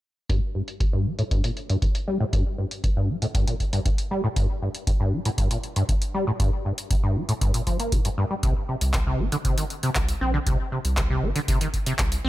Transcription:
0.30 G2, kick, closed hi-hat
0.55 G2
0.68 closed hi-hat
0.80 G2, kick, closed hi-hat
0.93 G2
1.06 G3
1.19 A2, closed hi-hat
1.31 G2, kick, closed hi-hat
1.44 A#2, closed hi-hat
1.57 closed hi-hat
1.70 G2, closed hi-hat
1.82 G2, kick, closed hi-hat
1.95 closed hi-hat
2.08 G3
2.20 A2
2.33 G2, kick, closed hi-hat
2.58 G2
2.71 closed hi-hat
2.84 G2, kick, closed hi-hat
2.96 G2
3.09 G3
3.22 A2, closed hi-hat
3.35 G2, kick, closed hi-hat
3.47 A#2, closed hi-hat
3.60 kick, closed hi-hat
3.73 G2, closed hi-hat
3.85 G2, kick, closed hi-hat
3.98 closed hi-hat
4.11 G3
4.24 A2
4.36 G2, kick, closed hi-hat
4.62 G2
4.75 closed hi-hat
4.87 G2, kick, closed hi-hat
5.00 G2
5.13 G3
5.25 A2, closed hi-hat
5.38 G2, kick, closed hi-hat
5.51 A#2, closed hi-hat
5.63 closed hi-hat
5.76 G2, closed hi-hat
5.89 G2, kick, closed hi-hat
6.02 closed hi-hat
6.14 G3
6.27 A2
6.40 G2, kick, closed hi-hat
6.65 G2
6.78 closed hi-hat
6.91 G2, kick, closed hi-hat
7.03 G2
7.16 G3
7.29 A2, closed hi-hat
7.41 G2, kick, closed hi-hat
7.54 A#2, closed hi-hat
7.67 F3, kick, closed hi-hat
7.80 A#3, closed hi-hat
7.92 G2, kick, closed hi-hat
8.05 G2, closed hi-hat
8.18 G2
8.30 G3
8.43 C2 C3, kick, closed hi-hat
8.69 C3
8.81 C2, closed hi-hat
8.94 C3, kick, clap, closed hi-hat
9.07 C3
9.19 G1 C4
9.32 D3, closed hi-hat
9.45 C3, kick, closed hi-hat
9.58 D#3, closed hi-hat
9.70 closed hi-hat
9.83 C3, closed hi-hat
9.95 C2 C3, kick, clap, closed hi-hat
10.09 closed hi-hat
10.21 A#1 C4
10.34 D3
10.46 C2 C3, kick, closed hi-hat
10.72 C3
10.85 C2, closed hi-hat
10.97 C3, kick, clap, closed hi-hat
11.10 C3
11.23 G1 C4
11.36 D3, closed hi-hat
11.48 C3, kick, closed hi-hat
11.61 D#3, closed hi-hat
11.74 kick, closed hi-hat
11.86 C3, closed hi-hat
11.99 C2 C3, kick, clap, closed hi-hat
12.12 closed hi-hat
12.24 A#1 C4

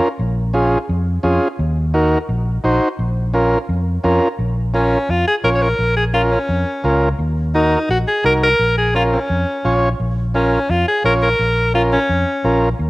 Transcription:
0.19 A#1
0.54 C#4 F4 G#4
0.89 F2
1.23 F2 C#4 F4 G#4
1.59 D#2
1.94 D#4 F#4 A#4
2.29 A#1
2.64 A#1 D#4 F#4 C5
2.99 A#1
3.33 C#4 F4 A#4
3.69 F2
4.04 F2 C#4 F4 A#4
4.39 A#1
4.74 C#4 F4 A#4
5.09 F2 F4
5.28 G#4
5.43 A#1 C#4 F4 A#4 C#5
5.55 C#5
5.62 A#4
5.79 A#1
5.97 G#4
6.14 C#4 F4 A#4
6.31 C#4
6.49 F2
6.84 C#2 C#4 F4 A#4
7.19 D#2
7.54 D#4 F#4 A#4
7.89 A#1 F#4
8.08 G#4
8.24 C2 D#4 F#4 A#4
8.43 A#4
8.59 A#1
8.78 G#4
8.94 C#4 F4 A#4
9.13 C#4
9.30 F2
9.65 A#1 C#4 F4 C#5
10.00 A#1
10.34 C#4 F4 A#4
10.70 F2 F4
10.88 G#4
11.04 A#1 C#4 F4 A#4 C#5
11.23 A#4
11.39 A#1
11.74 C#4 F4 A#4
11.93 C#4
12.09 F2
12.44 A#1 C#4 F4 A#4
12.79 D#2

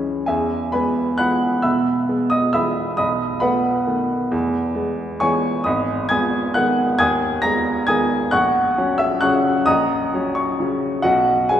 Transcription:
Already playing: C#2 E3 G#3 C#4
0.26 E2 G#4 E5 G#5
0.72 G#3 B3 B4 G#5 B5
1.18 E3 G#3 B3 F#5 B5 F#6
1.62 B2 E5 B5 E6
2.09 G#3 B3
2.30 D#5 D#6
2.53 E3 G#3 B3 E5 B5 E6
2.97 B1 D#5 B5 D#6
3.40 A3 B3 B4 F#5 B5
3.87 D#3 A3 B3
4.32 E2
4.75 G#3 B3
5.20 E3 G#3 B3 C#5 G#5 C#6
5.64 G#1 D#5 B5 D#6
6.09 G#3 B3 G#5 D#6 G#6
6.54 D#3 G#3 B3 F#5 F#6
6.99 D#2 G#5 D#6 G#6
7.42 G#3 B3 A#5 A#6
7.87 D#3 G#3 B3 G#5 D#6 G#6
8.31 A#1 F#5 C#6 F#6
8.78 F#3 C#4
8.98 E5 E6
9.21 C#3 F#3 C#4 F#5 C#6 F#6
9.66 A#1 D#5 A#5 D#6
10.13 F#3 C#4
10.35 C#5 C#6
10.59 C#3 F#3 C#4
11.02 B1 F#4 D#5 F#5
11.49 F#3 B3 G#4 G#5

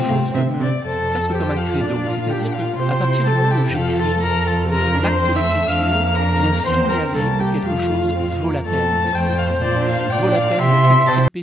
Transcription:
Already playing: C4
0.08 C3 A3 F5
0.34 C3 C4 E5
0.59 C3 C4 D5
0.84 F2 A4 C5 A5
1.09 A4
1.33 G4 C5 G5
1.56 F4 A4 F5
1.80 A#2 D4 D5
2.05 F4 F5
2.30 D4 G4 G5
2.54 F4 F5
2.77 C3 G4 C5 C6
3.03 E4
3.26 G4 A4 A5
3.51 E4 G4 G5
3.75 F2 F4 A4 F5
3.99 F4 A4 A5
4.23 A4 A#4 A#5
4.47 F4 A4 A5
4.71 F4 A#4 A#5
4.95 D4
5.03 C5 C6
5.19 C4
5.35 E5 E6
5.44 A3
5.67 F2 D4 F5 F6
5.92 A#3
6.15 D4 A#4 A#5
6.41 A#3
6.65 E2 C4 C5 C6
6.89 A#4 A#5
7.15 C2 A#3 A4 A5
7.40 G4 G5
7.65 F2 A3 F4 F5
8.16 C4
8.42 A#3
8.66 F2 A3 A4 A5
8.80 C4
8.92 A3
9.04 C4
9.15 F2 A3 C5 G5
9.28 C4
9.38 A3 F5
9.51 C4
9.61 A#2 F4 D5
9.76 D4
9.87 F4 F5
9.99 D4
10.10 A#2 F4 D5 G5
10.23 D4
10.35 F4 F5
10.48 D4
10.59 C3 G4 E5 C6
10.71 E4
10.83 G4
10.95 E4
11.06 C3 G4 C5 A5
11.19 E4

